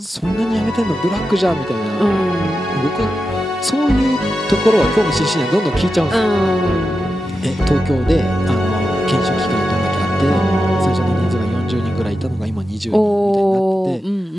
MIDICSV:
0, 0, Header, 1, 15, 480
1, 0, Start_track
1, 0, Tempo, 612870
1, 186, Time_signature, 3, 2, 24, 8
1, 11074, End_track
2, 0, Start_track
2, 0, Title_t, "Violin section"
2, 0, Program_c, 0, 48
2, 187, Note_on_c, 0, 81, 58
2, 412, Note_off_c, 0, 81, 0
2, 435, Note_on_c, 0, 83, 64
2, 1140, Note_on_c, 0, 81, 56
2, 1155, Note_off_c, 0, 83, 0
2, 1625, Note_off_c, 0, 81, 0
2, 1630, Note_on_c, 0, 80, 67
2, 2564, Note_off_c, 0, 80, 0
2, 2591, Note_on_c, 0, 78, 76
2, 3053, Note_off_c, 0, 78, 0
2, 3059, Note_on_c, 0, 83, 91
2, 3298, Note_off_c, 0, 83, 0
2, 3303, Note_on_c, 0, 85, 95
2, 4012, Note_on_c, 0, 83, 80
2, 4019, Note_off_c, 0, 85, 0
2, 4495, Note_off_c, 0, 83, 0
2, 4502, Note_on_c, 0, 78, 77
2, 5686, Note_off_c, 0, 78, 0
2, 5946, Note_on_c, 0, 78, 70
2, 6089, Note_off_c, 0, 78, 0
2, 6307, Note_on_c, 0, 78, 76
2, 9422, Note_off_c, 0, 78, 0
2, 11074, End_track
3, 0, Start_track
3, 0, Title_t, "Trumpet"
3, 0, Program_c, 1, 56
3, 184, Note_on_c, 1, 73, 47
3, 3026, Note_off_c, 1, 73, 0
3, 3051, Note_on_c, 1, 71, 70
3, 4462, Note_off_c, 1, 71, 0
3, 4501, Note_on_c, 1, 73, 66
3, 5678, Note_off_c, 1, 73, 0
3, 5952, Note_on_c, 1, 73, 55
3, 6092, Note_off_c, 1, 73, 0
3, 6313, Note_on_c, 1, 73, 67
3, 9424, Note_off_c, 1, 73, 0
3, 11074, End_track
4, 0, Start_track
4, 0, Title_t, "Violin section"
4, 0, Program_c, 2, 48
4, 202, Note_on_c, 2, 69, 52
4, 420, Note_off_c, 2, 69, 0
4, 431, Note_on_c, 2, 71, 60
4, 1139, Note_off_c, 2, 71, 0
4, 1144, Note_on_c, 2, 69, 56
4, 1623, Note_on_c, 2, 68, 68
4, 1628, Note_off_c, 2, 69, 0
4, 2580, Note_off_c, 2, 68, 0
4, 2588, Note_on_c, 2, 66, 66
4, 3050, Note_on_c, 2, 71, 83
4, 3051, Note_off_c, 2, 66, 0
4, 3279, Note_on_c, 2, 73, 92
4, 3288, Note_off_c, 2, 71, 0
4, 3992, Note_off_c, 2, 73, 0
4, 4000, Note_on_c, 2, 71, 86
4, 4489, Note_off_c, 2, 71, 0
4, 4491, Note_on_c, 2, 66, 70
4, 5680, Note_off_c, 2, 66, 0
4, 5935, Note_on_c, 2, 78, 63
4, 6083, Note_off_c, 2, 78, 0
4, 6304, Note_on_c, 2, 78, 75
4, 9420, Note_off_c, 2, 78, 0
4, 11074, End_track
5, 0, Start_track
5, 0, Title_t, "Woodwind section"
5, 0, Program_c, 3, 71
5, 190, Note_on_c, 3, 61, 50
5, 193, Note_on_c, 3, 73, 50
5, 194, Note_on_c, 3, 57, 51
5, 195, Note_on_c, 3, 78, 46
5, 3029, Note_off_c, 3, 61, 0
5, 3030, Note_off_c, 3, 73, 0
5, 3031, Note_off_c, 3, 57, 0
5, 3044, Note_on_c, 3, 63, 72
5, 3045, Note_on_c, 3, 56, 74
5, 3046, Note_on_c, 3, 71, 73
5, 4469, Note_off_c, 3, 78, 0
5, 4490, Note_off_c, 3, 56, 0
5, 4490, Note_off_c, 3, 63, 0
5, 4490, Note_off_c, 3, 71, 0
5, 4502, Note_on_c, 3, 78, 59
5, 4508, Note_on_c, 3, 73, 58
5, 4510, Note_on_c, 3, 57, 63
5, 4510, Note_on_c, 3, 61, 60
5, 5678, Note_off_c, 3, 78, 0
5, 5713, Note_off_c, 3, 73, 0
5, 5714, Note_off_c, 3, 57, 0
5, 5714, Note_off_c, 3, 61, 0
5, 5946, Note_on_c, 3, 61, 67
5, 5946, Note_on_c, 3, 73, 76
5, 5946, Note_on_c, 3, 78, 70
5, 5952, Note_on_c, 3, 57, 73
5, 9353, Note_off_c, 3, 73, 0
5, 9354, Note_off_c, 3, 61, 0
5, 9354, Note_off_c, 3, 78, 0
5, 9360, Note_off_c, 3, 57, 0
5, 11074, End_track
6, 0, Start_track
6, 0, Title_t, "French horn section"
6, 0, Program_c, 4, 60
6, 194, Note_on_c, 4, 57, 55
6, 200, Note_on_c, 4, 66, 52
6, 3031, Note_off_c, 4, 57, 0
6, 3034, Note_off_c, 4, 66, 0
6, 3052, Note_on_c, 4, 56, 75
6, 3056, Note_on_c, 4, 68, 77
6, 4462, Note_off_c, 4, 56, 0
6, 4464, Note_off_c, 4, 68, 0
6, 4497, Note_on_c, 4, 66, 65
6, 4498, Note_on_c, 4, 57, 74
6, 5676, Note_off_c, 4, 66, 0
6, 5677, Note_off_c, 4, 57, 0
6, 5941, Note_on_c, 4, 57, 74
6, 5944, Note_on_c, 4, 66, 69
6, 9349, Note_off_c, 4, 57, 0
6, 9351, Note_off_c, 4, 66, 0
6, 11074, End_track
7, 0, Start_track
7, 0, Title_t, "Viola section"
7, 0, Program_c, 5, 48
7, 183, Note_on_c, 5, 57, 49
7, 185, Note_on_c, 5, 66, 52
7, 410, Note_off_c, 5, 57, 0
7, 424, Note_on_c, 5, 54, 36
7, 487, Note_off_c, 5, 54, 0
7, 674, Note_on_c, 5, 49, 39
7, 736, Note_off_c, 5, 49, 0
7, 906, Note_on_c, 5, 57, 55
7, 1132, Note_off_c, 5, 57, 0
7, 1148, Note_on_c, 5, 54, 42
7, 1211, Note_off_c, 5, 54, 0
7, 1629, Note_on_c, 5, 57, 59
7, 1852, Note_off_c, 5, 57, 0
7, 1864, Note_on_c, 5, 54, 36
7, 1927, Note_off_c, 5, 54, 0
7, 2099, Note_on_c, 5, 49, 48
7, 2162, Note_off_c, 5, 49, 0
7, 2337, Note_on_c, 5, 57, 65
7, 2562, Note_off_c, 5, 57, 0
7, 2571, Note_on_c, 5, 54, 46
7, 2634, Note_off_c, 5, 54, 0
7, 3027, Note_off_c, 5, 66, 0
7, 3049, Note_on_c, 5, 59, 74
7, 3049, Note_on_c, 5, 66, 73
7, 3275, Note_off_c, 5, 59, 0
7, 3292, Note_on_c, 5, 56, 56
7, 3355, Note_off_c, 5, 56, 0
7, 3523, Note_on_c, 5, 54, 58
7, 3586, Note_off_c, 5, 54, 0
7, 3771, Note_on_c, 5, 59, 80
7, 3996, Note_off_c, 5, 59, 0
7, 4009, Note_on_c, 5, 56, 60
7, 4072, Note_off_c, 5, 56, 0
7, 4487, Note_on_c, 5, 57, 58
7, 4717, Note_off_c, 5, 57, 0
7, 4734, Note_on_c, 5, 54, 36
7, 4797, Note_off_c, 5, 54, 0
7, 4971, Note_on_c, 5, 49, 49
7, 5034, Note_off_c, 5, 49, 0
7, 5207, Note_on_c, 5, 57, 56
7, 5439, Note_off_c, 5, 57, 0
7, 5453, Note_on_c, 5, 54, 41
7, 5516, Note_off_c, 5, 54, 0
7, 5755, Note_off_c, 5, 66, 0
7, 5947, Note_on_c, 5, 57, 64
7, 5948, Note_on_c, 5, 66, 64
7, 6090, Note_off_c, 5, 57, 0
7, 6090, Note_off_c, 5, 66, 0
7, 6306, Note_on_c, 5, 57, 60
7, 6307, Note_on_c, 5, 66, 64
7, 9421, Note_off_c, 5, 57, 0
7, 9422, Note_off_c, 5, 66, 0
7, 11074, End_track
8, 0, Start_track
8, 0, Title_t, "Trombone section"
8, 0, Program_c, 6, 61
8, 199, Note_on_c, 6, 54, 50
8, 201, Note_on_c, 6, 49, 46
8, 3034, Note_off_c, 6, 54, 0
8, 3035, Note_off_c, 6, 49, 0
8, 3053, Note_on_c, 6, 51, 66
8, 3054, Note_on_c, 6, 54, 64
8, 4463, Note_off_c, 6, 51, 0
8, 4479, Note_on_c, 6, 49, 58
8, 5667, Note_off_c, 6, 49, 0
8, 5674, Note_off_c, 6, 54, 0
8, 5957, Note_on_c, 6, 49, 63
8, 5958, Note_on_c, 6, 54, 64
8, 9365, Note_off_c, 6, 49, 0
8, 9365, Note_off_c, 6, 54, 0
8, 11074, End_track
9, 0, Start_track
9, 0, Title_t, "Cello section"
9, 0, Program_c, 7, 48
9, 184, Note_on_c, 7, 42, 51
9, 246, Note_off_c, 7, 42, 0
9, 423, Note_on_c, 7, 42, 34
9, 485, Note_off_c, 7, 42, 0
9, 670, Note_on_c, 7, 42, 33
9, 733, Note_off_c, 7, 42, 0
9, 906, Note_on_c, 7, 42, 57
9, 969, Note_off_c, 7, 42, 0
9, 1149, Note_on_c, 7, 42, 46
9, 1212, Note_off_c, 7, 42, 0
9, 1626, Note_on_c, 7, 42, 55
9, 1688, Note_off_c, 7, 42, 0
9, 1864, Note_on_c, 7, 42, 42
9, 1927, Note_off_c, 7, 42, 0
9, 2106, Note_on_c, 7, 42, 34
9, 2169, Note_off_c, 7, 42, 0
9, 2350, Note_on_c, 7, 42, 62
9, 2412, Note_off_c, 7, 42, 0
9, 2577, Note_on_c, 7, 42, 53
9, 2640, Note_off_c, 7, 42, 0
9, 3048, Note_on_c, 7, 44, 71
9, 3111, Note_off_c, 7, 44, 0
9, 3294, Note_on_c, 7, 44, 49
9, 3357, Note_off_c, 7, 44, 0
9, 3534, Note_on_c, 7, 44, 50
9, 3597, Note_off_c, 7, 44, 0
9, 3775, Note_on_c, 7, 44, 75
9, 3838, Note_off_c, 7, 44, 0
9, 4015, Note_on_c, 7, 44, 60
9, 4078, Note_off_c, 7, 44, 0
9, 4490, Note_on_c, 7, 42, 62
9, 4553, Note_off_c, 7, 42, 0
9, 4739, Note_on_c, 7, 42, 45
9, 4801, Note_off_c, 7, 42, 0
9, 4979, Note_on_c, 7, 42, 41
9, 5042, Note_off_c, 7, 42, 0
9, 5216, Note_on_c, 7, 42, 59
9, 5279, Note_off_c, 7, 42, 0
9, 5467, Note_on_c, 7, 42, 47
9, 5529, Note_off_c, 7, 42, 0
9, 5950, Note_on_c, 7, 42, 65
9, 6091, Note_off_c, 7, 42, 0
9, 6308, Note_on_c, 7, 42, 73
9, 9422, Note_off_c, 7, 42, 0
9, 11074, End_track
10, 0, Start_track
10, 0, Title_t, "Timpani"
10, 0, Program_c, 8, 47
10, 4617, Note_on_c, 8, 42, 32
10, 4672, Note_off_c, 8, 42, 0
10, 4682, Note_on_c, 8, 42, 33
10, 4726, Note_off_c, 8, 42, 0
10, 4735, Note_on_c, 8, 42, 37
10, 4790, Note_off_c, 8, 42, 0
10, 4799, Note_on_c, 8, 42, 37
10, 4852, Note_off_c, 8, 42, 0
10, 4860, Note_on_c, 8, 42, 39
10, 4911, Note_off_c, 8, 42, 0
10, 4920, Note_on_c, 8, 42, 38
10, 4969, Note_off_c, 8, 42, 0
10, 4979, Note_on_c, 8, 42, 37
10, 5027, Note_off_c, 8, 42, 0
10, 5037, Note_on_c, 8, 42, 43
10, 5087, Note_off_c, 8, 42, 0
10, 5096, Note_on_c, 8, 42, 43
10, 5149, Note_off_c, 8, 42, 0
10, 5161, Note_on_c, 8, 42, 47
10, 5205, Note_off_c, 8, 42, 0
10, 5214, Note_on_c, 8, 42, 57
10, 5259, Note_off_c, 8, 42, 0
10, 5269, Note_on_c, 8, 42, 54
10, 5317, Note_off_c, 8, 42, 0
10, 5326, Note_on_c, 8, 42, 56
10, 5376, Note_off_c, 8, 42, 0
10, 5386, Note_on_c, 8, 42, 56
10, 5428, Note_off_c, 8, 42, 0
10, 5438, Note_on_c, 8, 42, 61
10, 5493, Note_off_c, 8, 42, 0
10, 5502, Note_on_c, 8, 42, 65
10, 5558, Note_off_c, 8, 42, 0
10, 5566, Note_on_c, 8, 42, 67
10, 5620, Note_off_c, 8, 42, 0
10, 5629, Note_on_c, 8, 42, 69
10, 5677, Note_off_c, 8, 42, 0
10, 5686, Note_on_c, 8, 42, 72
10, 5737, Note_off_c, 8, 42, 0
10, 5746, Note_on_c, 8, 42, 79
10, 5791, Note_off_c, 8, 42, 0
10, 5800, Note_on_c, 8, 42, 85
10, 5847, Note_off_c, 8, 42, 0
10, 5856, Note_on_c, 8, 42, 85
10, 5914, Note_off_c, 8, 42, 0
10, 5951, Note_on_c, 8, 42, 77
10, 6007, Note_off_c, 8, 42, 0
10, 6007, Note_on_c, 8, 42, 75
10, 6064, Note_off_c, 8, 42, 0
10, 6065, Note_on_c, 8, 42, 72
10, 6122, Note_off_c, 8, 42, 0
10, 6305, Note_on_c, 8, 42, 62
10, 6354, Note_off_c, 8, 42, 0
10, 6355, Note_on_c, 8, 42, 54
10, 6404, Note_off_c, 8, 42, 0
10, 6404, Note_on_c, 8, 42, 64
10, 6454, Note_off_c, 8, 42, 0
10, 6458, Note_on_c, 8, 42, 60
10, 6507, Note_off_c, 8, 42, 0
10, 6507, Note_on_c, 8, 42, 64
10, 6556, Note_off_c, 8, 42, 0
10, 6560, Note_on_c, 8, 42, 57
10, 6607, Note_off_c, 8, 42, 0
10, 6607, Note_on_c, 8, 42, 65
10, 6657, Note_off_c, 8, 42, 0
10, 6658, Note_on_c, 8, 42, 55
10, 6707, Note_off_c, 8, 42, 0
10, 6707, Note_on_c, 8, 42, 56
10, 6757, Note_off_c, 8, 42, 0
10, 6761, Note_on_c, 8, 42, 53
10, 6807, Note_off_c, 8, 42, 0
10, 6807, Note_on_c, 8, 42, 61
10, 6856, Note_off_c, 8, 42, 0
10, 6859, Note_on_c, 8, 42, 55
10, 6909, Note_off_c, 8, 42, 0
10, 6911, Note_on_c, 8, 42, 61
10, 6960, Note_off_c, 8, 42, 0
10, 6960, Note_on_c, 8, 42, 59
10, 7009, Note_off_c, 8, 42, 0
10, 7009, Note_on_c, 8, 42, 58
10, 7058, Note_off_c, 8, 42, 0
10, 7058, Note_on_c, 8, 42, 57
10, 7108, Note_off_c, 8, 42, 0
10, 7108, Note_on_c, 8, 42, 67
10, 7158, Note_off_c, 8, 42, 0
10, 7158, Note_on_c, 8, 42, 55
10, 7208, Note_off_c, 8, 42, 0
10, 7212, Note_on_c, 8, 42, 62
10, 7262, Note_off_c, 8, 42, 0
10, 7264, Note_on_c, 8, 42, 54
10, 7314, Note_off_c, 8, 42, 0
10, 7314, Note_on_c, 8, 42, 64
10, 7360, Note_off_c, 8, 42, 0
10, 7360, Note_on_c, 8, 42, 57
10, 7409, Note_off_c, 8, 42, 0
10, 7410, Note_on_c, 8, 42, 66
10, 7460, Note_off_c, 8, 42, 0
10, 7461, Note_on_c, 8, 42, 56
10, 7507, Note_off_c, 8, 42, 0
10, 7507, Note_on_c, 8, 42, 58
10, 7556, Note_off_c, 8, 42, 0
10, 7556, Note_on_c, 8, 42, 53
10, 7604, Note_off_c, 8, 42, 0
10, 7604, Note_on_c, 8, 42, 66
10, 7651, Note_off_c, 8, 42, 0
10, 7651, Note_on_c, 8, 42, 55
10, 7700, Note_off_c, 8, 42, 0
10, 7703, Note_on_c, 8, 42, 60
10, 7753, Note_off_c, 8, 42, 0
10, 7754, Note_on_c, 8, 42, 59
10, 7803, Note_off_c, 8, 42, 0
10, 7807, Note_on_c, 8, 42, 67
10, 7854, Note_off_c, 8, 42, 0
10, 7854, Note_on_c, 8, 42, 57
10, 7903, Note_off_c, 8, 42, 0
10, 7905, Note_on_c, 8, 42, 60
10, 7953, Note_off_c, 8, 42, 0
10, 7953, Note_on_c, 8, 42, 56
10, 8003, Note_off_c, 8, 42, 0
10, 8005, Note_on_c, 8, 42, 57
10, 8055, Note_off_c, 8, 42, 0
10, 8058, Note_on_c, 8, 42, 54
10, 8107, Note_off_c, 8, 42, 0
10, 8110, Note_on_c, 8, 42, 62
10, 8155, Note_off_c, 8, 42, 0
10, 8155, Note_on_c, 8, 42, 59
10, 8203, Note_off_c, 8, 42, 0
10, 8203, Note_on_c, 8, 42, 64
10, 8253, Note_off_c, 8, 42, 0
10, 8256, Note_on_c, 8, 42, 60
10, 8303, Note_off_c, 8, 42, 0
10, 8303, Note_on_c, 8, 42, 60
10, 8353, Note_off_c, 8, 42, 0
10, 8359, Note_on_c, 8, 42, 55
10, 8408, Note_off_c, 8, 42, 0
10, 8408, Note_on_c, 8, 42, 63
10, 8453, Note_off_c, 8, 42, 0
10, 8453, Note_on_c, 8, 42, 56
10, 8503, Note_off_c, 8, 42, 0
10, 8504, Note_on_c, 8, 42, 65
10, 8551, Note_off_c, 8, 42, 0
10, 8551, Note_on_c, 8, 42, 58
10, 8600, Note_off_c, 8, 42, 0
10, 8603, Note_on_c, 8, 42, 66
10, 8652, Note_off_c, 8, 42, 0
10, 8653, Note_on_c, 8, 42, 54
10, 8703, Note_off_c, 8, 42, 0
10, 8704, Note_on_c, 8, 42, 66
10, 8752, Note_off_c, 8, 42, 0
10, 8752, Note_on_c, 8, 42, 58
10, 8801, Note_off_c, 8, 42, 0
10, 8802, Note_on_c, 8, 42, 58
10, 8851, Note_off_c, 8, 42, 0
10, 8898, Note_on_c, 8, 42, 60
10, 8946, Note_off_c, 8, 42, 0
10, 8946, Note_on_c, 8, 42, 60
10, 8992, Note_off_c, 8, 42, 0
10, 8992, Note_on_c, 8, 42, 63
10, 9042, Note_off_c, 8, 42, 0
10, 9042, Note_on_c, 8, 42, 61
10, 9092, Note_off_c, 8, 42, 0
10, 9093, Note_on_c, 8, 42, 65
10, 9140, Note_off_c, 8, 42, 0
10, 9140, Note_on_c, 8, 42, 60
10, 9187, Note_off_c, 8, 42, 0
10, 9187, Note_on_c, 8, 42, 57
10, 9237, Note_off_c, 8, 42, 0
10, 9238, Note_on_c, 8, 42, 57
10, 9287, Note_off_c, 8, 42, 0
10, 9287, Note_on_c, 8, 42, 68
10, 9334, Note_off_c, 8, 42, 0
10, 9334, Note_on_c, 8, 42, 59
10, 9383, Note_off_c, 8, 42, 0
10, 9383, Note_on_c, 8, 42, 61
10, 9433, Note_off_c, 8, 42, 0
10, 9437, Note_on_c, 8, 42, 57
10, 9487, Note_off_c, 8, 42, 0
10, 9488, Note_on_c, 8, 42, 61
10, 9537, Note_off_c, 8, 42, 0
10, 9537, Note_on_c, 8, 42, 65
10, 9587, Note_off_c, 8, 42, 0
10, 9588, Note_on_c, 8, 42, 58
10, 9638, Note_off_c, 8, 42, 0
10, 9639, Note_on_c, 8, 42, 63
10, 9689, Note_off_c, 8, 42, 0
10, 9690, Note_on_c, 8, 42, 60
10, 9739, Note_off_c, 8, 42, 0
10, 11074, End_track
11, 0, Start_track
11, 0, Title_t, "Double bass section"
11, 0, Program_c, 10, 48
11, 191, Note_on_c, 10, 30, 53
11, 254, Note_off_c, 10, 30, 0
11, 434, Note_on_c, 10, 30, 36
11, 496, Note_off_c, 10, 30, 0
11, 676, Note_on_c, 10, 30, 37
11, 739, Note_off_c, 10, 30, 0
11, 914, Note_on_c, 10, 30, 52
11, 976, Note_off_c, 10, 30, 0
11, 1154, Note_on_c, 10, 30, 34
11, 1217, Note_off_c, 10, 30, 0
11, 1634, Note_on_c, 10, 30, 56
11, 1696, Note_off_c, 10, 30, 0
11, 1879, Note_on_c, 10, 30, 44
11, 1941, Note_off_c, 10, 30, 0
11, 2110, Note_on_c, 10, 30, 43
11, 2173, Note_off_c, 10, 30, 0
11, 2347, Note_on_c, 10, 30, 65
11, 2410, Note_off_c, 10, 30, 0
11, 2577, Note_on_c, 10, 30, 47
11, 2640, Note_off_c, 10, 30, 0
11, 3053, Note_on_c, 10, 32, 75
11, 3115, Note_off_c, 10, 32, 0
11, 3286, Note_on_c, 10, 32, 52
11, 3348, Note_off_c, 10, 32, 0
11, 3532, Note_on_c, 10, 32, 57
11, 3595, Note_off_c, 10, 32, 0
11, 3771, Note_on_c, 10, 32, 75
11, 3833, Note_off_c, 10, 32, 0
11, 4010, Note_on_c, 10, 32, 55
11, 4072, Note_off_c, 10, 32, 0
11, 4492, Note_on_c, 10, 30, 69
11, 4555, Note_off_c, 10, 30, 0
11, 4750, Note_on_c, 10, 30, 43
11, 4812, Note_off_c, 10, 30, 0
11, 4991, Note_on_c, 10, 30, 44
11, 5054, Note_off_c, 10, 30, 0
11, 5226, Note_on_c, 10, 30, 56
11, 5288, Note_off_c, 10, 30, 0
11, 5461, Note_on_c, 10, 30, 40
11, 5524, Note_off_c, 10, 30, 0
11, 5951, Note_on_c, 10, 30, 62
11, 6092, Note_off_c, 10, 30, 0
11, 6304, Note_on_c, 10, 30, 55
11, 9420, Note_off_c, 10, 30, 0
11, 11074, End_track
12, 0, Start_track
12, 0, Title_t, "Tuba"
12, 0, Program_c, 11, 58
12, 188, Note_on_c, 11, 30, 49
12, 284, Note_off_c, 11, 30, 0
12, 431, Note_on_c, 11, 30, 38
12, 527, Note_off_c, 11, 30, 0
12, 671, Note_on_c, 11, 30, 36
12, 768, Note_off_c, 11, 30, 0
12, 913, Note_on_c, 11, 30, 50
12, 1009, Note_off_c, 11, 30, 0
12, 1158, Note_on_c, 11, 30, 36
12, 1253, Note_off_c, 11, 30, 0
12, 1631, Note_on_c, 11, 30, 53
12, 1727, Note_off_c, 11, 30, 0
12, 1866, Note_on_c, 11, 30, 46
12, 1962, Note_off_c, 11, 30, 0
12, 2106, Note_on_c, 11, 30, 43
12, 2202, Note_off_c, 11, 30, 0
12, 2338, Note_on_c, 11, 30, 64
12, 2434, Note_off_c, 11, 30, 0
12, 2578, Note_on_c, 11, 30, 47
12, 2674, Note_off_c, 11, 30, 0
12, 3048, Note_on_c, 11, 32, 71
12, 3145, Note_off_c, 11, 32, 0
12, 3287, Note_on_c, 11, 32, 59
12, 3385, Note_off_c, 11, 32, 0
12, 3526, Note_on_c, 11, 32, 49
12, 3624, Note_off_c, 11, 32, 0
12, 3770, Note_on_c, 11, 32, 84
12, 3867, Note_off_c, 11, 32, 0
12, 4012, Note_on_c, 11, 32, 51
12, 4109, Note_off_c, 11, 32, 0
12, 4490, Note_on_c, 11, 30, 66
12, 4588, Note_off_c, 11, 30, 0
12, 4733, Note_on_c, 11, 30, 49
12, 4831, Note_off_c, 11, 30, 0
12, 4975, Note_on_c, 11, 30, 45
12, 5073, Note_off_c, 11, 30, 0
12, 5218, Note_on_c, 11, 30, 64
12, 5316, Note_off_c, 11, 30, 0
12, 5462, Note_on_c, 11, 30, 45
12, 5560, Note_off_c, 11, 30, 0
12, 5949, Note_on_c, 11, 30, 64
12, 6090, Note_off_c, 11, 30, 0
12, 6296, Note_on_c, 11, 30, 66
12, 9416, Note_off_c, 11, 30, 0
12, 11074, End_track
13, 0, Start_track
13, 0, Title_t, "Impact"
13, 0, Program_c, 12, 103
13, 5950, Note_on_c, 12, 60, 67
13, 7389, Note_off_c, 12, 60, 0
13, 11074, End_track
14, 0, Start_track
14, 0, Title_t, "Reverse cymbal"
14, 0, Program_c, 13, 119
14, 4497, Note_on_c, 13, 60, 51
14, 5949, Note_off_c, 13, 60, 0
14, 11074, End_track
15, 0, Start_track
15, 0, Title_t, "Taiko and cinematic ensemble drums"
15, 184, Note_on_c, 9, 41, 50
15, 262, Note_off_c, 9, 41, 0
15, 908, Note_on_c, 9, 41, 34
15, 986, Note_off_c, 9, 41, 0
15, 3052, Note_on_c, 9, 41, 88
15, 3131, Note_off_c, 9, 41, 0
15, 3770, Note_on_c, 9, 41, 75
15, 3848, Note_off_c, 9, 41, 0
15, 4491, Note_on_c, 9, 41, 85
15, 4569, Note_off_c, 9, 41, 0
15, 5224, Note_on_c, 9, 41, 76
15, 5303, Note_off_c, 9, 41, 0
15, 5952, Note_on_c, 9, 41, 87
15, 6030, Note_off_c, 9, 41, 0
15, 6316, Note_on_c, 9, 41, 89
15, 6394, Note_off_c, 9, 41, 0
15, 11074, End_track
0, 0, End_of_file